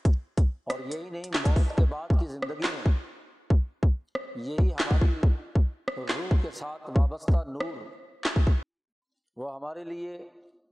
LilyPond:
\new DrumStaff \with { instrumentName = "Drums" } \drummode { \time 4/4 \tempo 4 = 139 <hh bd>8. <hh bd>16 r8 <hh ss>8 hh8. hh16 <hc sn>16 <hh bd>16 <hho bd>8 | bd8. bd16 r8 ss8 <hc sn>8 bd8 r4 | bd8. bd16 r8 ss8 r8 bd8 <hc sn>16 bd16 bd8 | bd8. bd16 r8 ss8 <hc sn>8 bd8 r4 |
bd8. bd16 r8 ss8 r4 <hc sn>16 bd16 bd8 | }